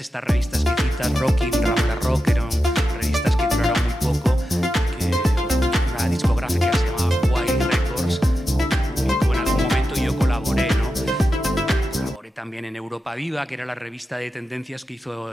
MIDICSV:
0, 0, Header, 1, 5, 480
1, 0, Start_track
1, 0, Key_signature, -1, "minor"
1, 0, Tempo, 495868
1, 281, Time_signature, 4, 2, 24, 8
1, 11768, End_track
2, 0, Start_track
2, 0, Title_t, "Synth pluck"
2, 0, Program_c, 0, 84
2, 281, Note_on_c, 0, 62, 79
2, 368, Note_off_c, 0, 62, 0
2, 640, Note_on_c, 0, 65, 100
2, 755, Note_off_c, 0, 65, 0
2, 760, Note_on_c, 0, 69, 96
2, 875, Note_off_c, 0, 69, 0
2, 1121, Note_on_c, 0, 74, 99
2, 1208, Note_off_c, 0, 74, 0
2, 1241, Note_on_c, 0, 69, 78
2, 1355, Note_off_c, 0, 69, 0
2, 1361, Note_on_c, 0, 65, 96
2, 1413, Note_off_c, 0, 65, 0
2, 1481, Note_on_c, 0, 62, 94
2, 1595, Note_off_c, 0, 62, 0
2, 1600, Note_on_c, 0, 65, 99
2, 1715, Note_off_c, 0, 65, 0
2, 1721, Note_on_c, 0, 69, 99
2, 1835, Note_off_c, 0, 69, 0
2, 2200, Note_on_c, 0, 62, 79
2, 2288, Note_off_c, 0, 62, 0
2, 2561, Note_on_c, 0, 65, 97
2, 2675, Note_off_c, 0, 65, 0
2, 2680, Note_on_c, 0, 69, 95
2, 2795, Note_off_c, 0, 69, 0
2, 3040, Note_on_c, 0, 74, 100
2, 3128, Note_off_c, 0, 74, 0
2, 3161, Note_on_c, 0, 69, 83
2, 3275, Note_off_c, 0, 69, 0
2, 3280, Note_on_c, 0, 65, 102
2, 3333, Note_off_c, 0, 65, 0
2, 3399, Note_on_c, 0, 62, 97
2, 3514, Note_off_c, 0, 62, 0
2, 3520, Note_on_c, 0, 65, 102
2, 3635, Note_off_c, 0, 65, 0
2, 3641, Note_on_c, 0, 69, 99
2, 3755, Note_off_c, 0, 69, 0
2, 4120, Note_on_c, 0, 60, 78
2, 4208, Note_off_c, 0, 60, 0
2, 4481, Note_on_c, 0, 65, 96
2, 4595, Note_off_c, 0, 65, 0
2, 4600, Note_on_c, 0, 69, 94
2, 4715, Note_off_c, 0, 69, 0
2, 4960, Note_on_c, 0, 72, 100
2, 5047, Note_off_c, 0, 72, 0
2, 5080, Note_on_c, 0, 69, 81
2, 5195, Note_off_c, 0, 69, 0
2, 5201, Note_on_c, 0, 65, 99
2, 5253, Note_off_c, 0, 65, 0
2, 5320, Note_on_c, 0, 60, 96
2, 5435, Note_off_c, 0, 60, 0
2, 5441, Note_on_c, 0, 65, 101
2, 5555, Note_off_c, 0, 65, 0
2, 5560, Note_on_c, 0, 69, 103
2, 5675, Note_off_c, 0, 69, 0
2, 6040, Note_on_c, 0, 60, 81
2, 6128, Note_off_c, 0, 60, 0
2, 6400, Note_on_c, 0, 65, 99
2, 6515, Note_off_c, 0, 65, 0
2, 6520, Note_on_c, 0, 69, 100
2, 6635, Note_off_c, 0, 69, 0
2, 6881, Note_on_c, 0, 72, 100
2, 6968, Note_off_c, 0, 72, 0
2, 7000, Note_on_c, 0, 69, 83
2, 7115, Note_off_c, 0, 69, 0
2, 7121, Note_on_c, 0, 65, 97
2, 7173, Note_off_c, 0, 65, 0
2, 7240, Note_on_c, 0, 60, 97
2, 7355, Note_off_c, 0, 60, 0
2, 7360, Note_on_c, 0, 65, 104
2, 7474, Note_off_c, 0, 65, 0
2, 7480, Note_on_c, 0, 69, 100
2, 7595, Note_off_c, 0, 69, 0
2, 7960, Note_on_c, 0, 60, 81
2, 8048, Note_off_c, 0, 60, 0
2, 8320, Note_on_c, 0, 64, 96
2, 8434, Note_off_c, 0, 64, 0
2, 8440, Note_on_c, 0, 67, 99
2, 8555, Note_off_c, 0, 67, 0
2, 8801, Note_on_c, 0, 72, 101
2, 8888, Note_off_c, 0, 72, 0
2, 8921, Note_on_c, 0, 67, 82
2, 9035, Note_off_c, 0, 67, 0
2, 9041, Note_on_c, 0, 64, 100
2, 9093, Note_off_c, 0, 64, 0
2, 9160, Note_on_c, 0, 60, 99
2, 9275, Note_off_c, 0, 60, 0
2, 9280, Note_on_c, 0, 64, 103
2, 9394, Note_off_c, 0, 64, 0
2, 9400, Note_on_c, 0, 67, 102
2, 9515, Note_off_c, 0, 67, 0
2, 9880, Note_on_c, 0, 60, 82
2, 9968, Note_off_c, 0, 60, 0
2, 10240, Note_on_c, 0, 64, 98
2, 10354, Note_off_c, 0, 64, 0
2, 10361, Note_on_c, 0, 67, 99
2, 10475, Note_off_c, 0, 67, 0
2, 10721, Note_on_c, 0, 72, 97
2, 10808, Note_off_c, 0, 72, 0
2, 10840, Note_on_c, 0, 67, 81
2, 10955, Note_off_c, 0, 67, 0
2, 10961, Note_on_c, 0, 64, 96
2, 11013, Note_off_c, 0, 64, 0
2, 11080, Note_on_c, 0, 60, 98
2, 11195, Note_off_c, 0, 60, 0
2, 11200, Note_on_c, 0, 64, 102
2, 11314, Note_off_c, 0, 64, 0
2, 11319, Note_on_c, 0, 67, 101
2, 11434, Note_off_c, 0, 67, 0
2, 11768, End_track
3, 0, Start_track
3, 0, Title_t, "Synth drone"
3, 0, Program_c, 1, 95
3, 280, Note_on_c, 1, 50, 77
3, 280, Note_on_c, 1, 57, 74
3, 11768, Note_off_c, 1, 50, 0
3, 11768, Note_off_c, 1, 57, 0
3, 11768, End_track
4, 0, Start_track
4, 0, Title_t, "Detuned saw bass"
4, 0, Program_c, 2, 39
4, 521, Note_on_c, 2, 38, 94
4, 669, Note_off_c, 2, 38, 0
4, 1002, Note_on_c, 2, 38, 86
4, 1149, Note_off_c, 2, 38, 0
4, 1480, Note_on_c, 2, 33, 92
4, 1628, Note_off_c, 2, 33, 0
4, 1960, Note_on_c, 2, 38, 91
4, 2108, Note_off_c, 2, 38, 0
4, 2441, Note_on_c, 2, 38, 93
4, 2588, Note_off_c, 2, 38, 0
4, 2920, Note_on_c, 2, 38, 86
4, 3068, Note_off_c, 2, 38, 0
4, 3400, Note_on_c, 2, 33, 92
4, 3548, Note_off_c, 2, 33, 0
4, 3881, Note_on_c, 2, 38, 90
4, 4028, Note_off_c, 2, 38, 0
4, 4361, Note_on_c, 2, 41, 96
4, 4508, Note_off_c, 2, 41, 0
4, 4841, Note_on_c, 2, 41, 83
4, 4989, Note_off_c, 2, 41, 0
4, 5321, Note_on_c, 2, 36, 91
4, 5468, Note_off_c, 2, 36, 0
4, 5800, Note_on_c, 2, 41, 89
4, 5948, Note_off_c, 2, 41, 0
4, 6280, Note_on_c, 2, 41, 96
4, 6428, Note_off_c, 2, 41, 0
4, 6761, Note_on_c, 2, 41, 83
4, 6908, Note_off_c, 2, 41, 0
4, 7241, Note_on_c, 2, 36, 93
4, 7388, Note_off_c, 2, 36, 0
4, 7721, Note_on_c, 2, 41, 90
4, 7868, Note_off_c, 2, 41, 0
4, 8201, Note_on_c, 2, 36, 95
4, 8349, Note_off_c, 2, 36, 0
4, 8681, Note_on_c, 2, 36, 86
4, 8828, Note_off_c, 2, 36, 0
4, 9161, Note_on_c, 2, 31, 93
4, 9308, Note_off_c, 2, 31, 0
4, 9641, Note_on_c, 2, 36, 87
4, 9789, Note_off_c, 2, 36, 0
4, 10120, Note_on_c, 2, 36, 94
4, 10268, Note_off_c, 2, 36, 0
4, 10601, Note_on_c, 2, 36, 86
4, 10748, Note_off_c, 2, 36, 0
4, 11080, Note_on_c, 2, 31, 93
4, 11228, Note_off_c, 2, 31, 0
4, 11561, Note_on_c, 2, 36, 89
4, 11708, Note_off_c, 2, 36, 0
4, 11768, End_track
5, 0, Start_track
5, 0, Title_t, "Drums"
5, 278, Note_on_c, 9, 82, 44
5, 281, Note_on_c, 9, 36, 110
5, 375, Note_off_c, 9, 82, 0
5, 377, Note_off_c, 9, 36, 0
5, 400, Note_on_c, 9, 82, 26
5, 496, Note_off_c, 9, 82, 0
5, 521, Note_on_c, 9, 82, 90
5, 617, Note_off_c, 9, 82, 0
5, 638, Note_on_c, 9, 82, 35
5, 735, Note_off_c, 9, 82, 0
5, 760, Note_on_c, 9, 36, 109
5, 761, Note_on_c, 9, 39, 104
5, 761, Note_on_c, 9, 82, 46
5, 857, Note_off_c, 9, 36, 0
5, 858, Note_off_c, 9, 39, 0
5, 858, Note_off_c, 9, 82, 0
5, 883, Note_on_c, 9, 82, 24
5, 980, Note_off_c, 9, 82, 0
5, 998, Note_on_c, 9, 82, 90
5, 1095, Note_off_c, 9, 82, 0
5, 1119, Note_on_c, 9, 82, 39
5, 1216, Note_off_c, 9, 82, 0
5, 1234, Note_on_c, 9, 82, 52
5, 1241, Note_on_c, 9, 36, 110
5, 1331, Note_off_c, 9, 82, 0
5, 1337, Note_off_c, 9, 36, 0
5, 1366, Note_on_c, 9, 82, 23
5, 1463, Note_off_c, 9, 82, 0
5, 1478, Note_on_c, 9, 82, 95
5, 1574, Note_off_c, 9, 82, 0
5, 1603, Note_on_c, 9, 82, 39
5, 1700, Note_off_c, 9, 82, 0
5, 1720, Note_on_c, 9, 36, 110
5, 1721, Note_on_c, 9, 39, 101
5, 1725, Note_on_c, 9, 82, 52
5, 1817, Note_off_c, 9, 36, 0
5, 1818, Note_off_c, 9, 39, 0
5, 1822, Note_off_c, 9, 82, 0
5, 1838, Note_on_c, 9, 82, 26
5, 1935, Note_off_c, 9, 82, 0
5, 1954, Note_on_c, 9, 82, 83
5, 2051, Note_off_c, 9, 82, 0
5, 2081, Note_on_c, 9, 82, 38
5, 2177, Note_off_c, 9, 82, 0
5, 2199, Note_on_c, 9, 82, 53
5, 2200, Note_on_c, 9, 36, 121
5, 2296, Note_off_c, 9, 82, 0
5, 2297, Note_off_c, 9, 36, 0
5, 2319, Note_on_c, 9, 82, 24
5, 2416, Note_off_c, 9, 82, 0
5, 2429, Note_on_c, 9, 82, 82
5, 2526, Note_off_c, 9, 82, 0
5, 2559, Note_on_c, 9, 82, 41
5, 2656, Note_off_c, 9, 82, 0
5, 2676, Note_on_c, 9, 82, 53
5, 2680, Note_on_c, 9, 36, 113
5, 2680, Note_on_c, 9, 39, 105
5, 2773, Note_off_c, 9, 82, 0
5, 2777, Note_off_c, 9, 36, 0
5, 2777, Note_off_c, 9, 39, 0
5, 2797, Note_on_c, 9, 82, 26
5, 2894, Note_off_c, 9, 82, 0
5, 2926, Note_on_c, 9, 82, 93
5, 3023, Note_off_c, 9, 82, 0
5, 3046, Note_on_c, 9, 82, 41
5, 3143, Note_off_c, 9, 82, 0
5, 3159, Note_on_c, 9, 82, 54
5, 3160, Note_on_c, 9, 36, 117
5, 3256, Note_off_c, 9, 82, 0
5, 3257, Note_off_c, 9, 36, 0
5, 3284, Note_on_c, 9, 82, 27
5, 3381, Note_off_c, 9, 82, 0
5, 3396, Note_on_c, 9, 82, 94
5, 3493, Note_off_c, 9, 82, 0
5, 3520, Note_on_c, 9, 82, 35
5, 3617, Note_off_c, 9, 82, 0
5, 3641, Note_on_c, 9, 36, 115
5, 3641, Note_on_c, 9, 39, 102
5, 3648, Note_on_c, 9, 82, 51
5, 3737, Note_off_c, 9, 39, 0
5, 3738, Note_off_c, 9, 36, 0
5, 3745, Note_off_c, 9, 82, 0
5, 3764, Note_on_c, 9, 82, 27
5, 3861, Note_off_c, 9, 82, 0
5, 3885, Note_on_c, 9, 82, 91
5, 3982, Note_off_c, 9, 82, 0
5, 4002, Note_on_c, 9, 82, 38
5, 4098, Note_off_c, 9, 82, 0
5, 4120, Note_on_c, 9, 82, 55
5, 4121, Note_on_c, 9, 36, 118
5, 4217, Note_off_c, 9, 36, 0
5, 4217, Note_off_c, 9, 82, 0
5, 4237, Note_on_c, 9, 82, 27
5, 4334, Note_off_c, 9, 82, 0
5, 4363, Note_on_c, 9, 82, 86
5, 4459, Note_off_c, 9, 82, 0
5, 4485, Note_on_c, 9, 82, 38
5, 4582, Note_off_c, 9, 82, 0
5, 4600, Note_on_c, 9, 82, 54
5, 4601, Note_on_c, 9, 36, 118
5, 4601, Note_on_c, 9, 39, 105
5, 4697, Note_off_c, 9, 82, 0
5, 4698, Note_off_c, 9, 36, 0
5, 4698, Note_off_c, 9, 39, 0
5, 4711, Note_on_c, 9, 82, 26
5, 4808, Note_off_c, 9, 82, 0
5, 4846, Note_on_c, 9, 82, 84
5, 4942, Note_off_c, 9, 82, 0
5, 4961, Note_on_c, 9, 82, 39
5, 5057, Note_off_c, 9, 82, 0
5, 5081, Note_on_c, 9, 36, 116
5, 5084, Note_on_c, 9, 82, 56
5, 5177, Note_off_c, 9, 36, 0
5, 5180, Note_off_c, 9, 82, 0
5, 5201, Note_on_c, 9, 82, 26
5, 5298, Note_off_c, 9, 82, 0
5, 5326, Note_on_c, 9, 82, 102
5, 5423, Note_off_c, 9, 82, 0
5, 5440, Note_on_c, 9, 82, 37
5, 5537, Note_off_c, 9, 82, 0
5, 5560, Note_on_c, 9, 36, 120
5, 5561, Note_on_c, 9, 39, 100
5, 5565, Note_on_c, 9, 82, 48
5, 5657, Note_off_c, 9, 36, 0
5, 5658, Note_off_c, 9, 39, 0
5, 5662, Note_off_c, 9, 82, 0
5, 5685, Note_on_c, 9, 82, 26
5, 5782, Note_off_c, 9, 82, 0
5, 5795, Note_on_c, 9, 82, 91
5, 5892, Note_off_c, 9, 82, 0
5, 5920, Note_on_c, 9, 82, 39
5, 6016, Note_off_c, 9, 82, 0
5, 6040, Note_on_c, 9, 36, 120
5, 6044, Note_on_c, 9, 82, 52
5, 6137, Note_off_c, 9, 36, 0
5, 6141, Note_off_c, 9, 82, 0
5, 6166, Note_on_c, 9, 82, 26
5, 6262, Note_off_c, 9, 82, 0
5, 6286, Note_on_c, 9, 82, 100
5, 6383, Note_off_c, 9, 82, 0
5, 6403, Note_on_c, 9, 82, 38
5, 6500, Note_off_c, 9, 82, 0
5, 6520, Note_on_c, 9, 36, 117
5, 6521, Note_on_c, 9, 39, 98
5, 6527, Note_on_c, 9, 82, 50
5, 6617, Note_off_c, 9, 36, 0
5, 6618, Note_off_c, 9, 39, 0
5, 6624, Note_off_c, 9, 82, 0
5, 6641, Note_on_c, 9, 82, 25
5, 6738, Note_off_c, 9, 82, 0
5, 6758, Note_on_c, 9, 82, 94
5, 6855, Note_off_c, 9, 82, 0
5, 6884, Note_on_c, 9, 82, 37
5, 6981, Note_off_c, 9, 82, 0
5, 7000, Note_on_c, 9, 36, 114
5, 7006, Note_on_c, 9, 82, 45
5, 7097, Note_off_c, 9, 36, 0
5, 7103, Note_off_c, 9, 82, 0
5, 7121, Note_on_c, 9, 82, 26
5, 7218, Note_off_c, 9, 82, 0
5, 7240, Note_on_c, 9, 82, 97
5, 7337, Note_off_c, 9, 82, 0
5, 7364, Note_on_c, 9, 82, 40
5, 7461, Note_off_c, 9, 82, 0
5, 7480, Note_on_c, 9, 36, 114
5, 7480, Note_on_c, 9, 39, 101
5, 7488, Note_on_c, 9, 82, 49
5, 7577, Note_off_c, 9, 36, 0
5, 7577, Note_off_c, 9, 39, 0
5, 7585, Note_off_c, 9, 82, 0
5, 7601, Note_on_c, 9, 82, 27
5, 7698, Note_off_c, 9, 82, 0
5, 7716, Note_on_c, 9, 82, 96
5, 7813, Note_off_c, 9, 82, 0
5, 7838, Note_on_c, 9, 82, 36
5, 7935, Note_off_c, 9, 82, 0
5, 7960, Note_on_c, 9, 36, 112
5, 7969, Note_on_c, 9, 82, 50
5, 8057, Note_off_c, 9, 36, 0
5, 8066, Note_off_c, 9, 82, 0
5, 8091, Note_on_c, 9, 82, 27
5, 8188, Note_off_c, 9, 82, 0
5, 8202, Note_on_c, 9, 82, 90
5, 8299, Note_off_c, 9, 82, 0
5, 8321, Note_on_c, 9, 82, 34
5, 8418, Note_off_c, 9, 82, 0
5, 8436, Note_on_c, 9, 82, 48
5, 8440, Note_on_c, 9, 36, 111
5, 8441, Note_on_c, 9, 39, 92
5, 8533, Note_off_c, 9, 82, 0
5, 8537, Note_off_c, 9, 36, 0
5, 8537, Note_off_c, 9, 39, 0
5, 8549, Note_on_c, 9, 82, 25
5, 8646, Note_off_c, 9, 82, 0
5, 8682, Note_on_c, 9, 82, 93
5, 8778, Note_off_c, 9, 82, 0
5, 8800, Note_on_c, 9, 82, 35
5, 8897, Note_off_c, 9, 82, 0
5, 8921, Note_on_c, 9, 36, 112
5, 8923, Note_on_c, 9, 82, 51
5, 9017, Note_off_c, 9, 36, 0
5, 9019, Note_off_c, 9, 82, 0
5, 9046, Note_on_c, 9, 82, 27
5, 9143, Note_off_c, 9, 82, 0
5, 9160, Note_on_c, 9, 82, 82
5, 9256, Note_off_c, 9, 82, 0
5, 9283, Note_on_c, 9, 82, 34
5, 9379, Note_off_c, 9, 82, 0
5, 9387, Note_on_c, 9, 82, 50
5, 9401, Note_on_c, 9, 36, 113
5, 9401, Note_on_c, 9, 39, 93
5, 9484, Note_off_c, 9, 82, 0
5, 9497, Note_off_c, 9, 36, 0
5, 9497, Note_off_c, 9, 39, 0
5, 9520, Note_on_c, 9, 82, 24
5, 9616, Note_off_c, 9, 82, 0
5, 9632, Note_on_c, 9, 82, 91
5, 9729, Note_off_c, 9, 82, 0
5, 9766, Note_on_c, 9, 82, 35
5, 9862, Note_off_c, 9, 82, 0
5, 9880, Note_on_c, 9, 36, 109
5, 9885, Note_on_c, 9, 82, 49
5, 9977, Note_off_c, 9, 36, 0
5, 9982, Note_off_c, 9, 82, 0
5, 9998, Note_on_c, 9, 82, 25
5, 10095, Note_off_c, 9, 82, 0
5, 10118, Note_on_c, 9, 82, 85
5, 10215, Note_off_c, 9, 82, 0
5, 10247, Note_on_c, 9, 82, 36
5, 10343, Note_off_c, 9, 82, 0
5, 10360, Note_on_c, 9, 36, 112
5, 10360, Note_on_c, 9, 39, 94
5, 10369, Note_on_c, 9, 82, 44
5, 10457, Note_off_c, 9, 36, 0
5, 10457, Note_off_c, 9, 39, 0
5, 10466, Note_off_c, 9, 82, 0
5, 10483, Note_on_c, 9, 82, 25
5, 10580, Note_off_c, 9, 82, 0
5, 10607, Note_on_c, 9, 82, 89
5, 10704, Note_off_c, 9, 82, 0
5, 10717, Note_on_c, 9, 82, 38
5, 10814, Note_off_c, 9, 82, 0
5, 10840, Note_on_c, 9, 36, 112
5, 10843, Note_on_c, 9, 82, 53
5, 10937, Note_off_c, 9, 36, 0
5, 10940, Note_off_c, 9, 82, 0
5, 10961, Note_on_c, 9, 82, 23
5, 11058, Note_off_c, 9, 82, 0
5, 11076, Note_on_c, 9, 82, 90
5, 11172, Note_off_c, 9, 82, 0
5, 11198, Note_on_c, 9, 82, 34
5, 11295, Note_off_c, 9, 82, 0
5, 11320, Note_on_c, 9, 36, 112
5, 11320, Note_on_c, 9, 39, 94
5, 11323, Note_on_c, 9, 82, 44
5, 11417, Note_off_c, 9, 36, 0
5, 11417, Note_off_c, 9, 39, 0
5, 11420, Note_off_c, 9, 82, 0
5, 11443, Note_on_c, 9, 82, 24
5, 11540, Note_off_c, 9, 82, 0
5, 11553, Note_on_c, 9, 82, 88
5, 11649, Note_off_c, 9, 82, 0
5, 11676, Note_on_c, 9, 82, 38
5, 11768, Note_off_c, 9, 82, 0
5, 11768, End_track
0, 0, End_of_file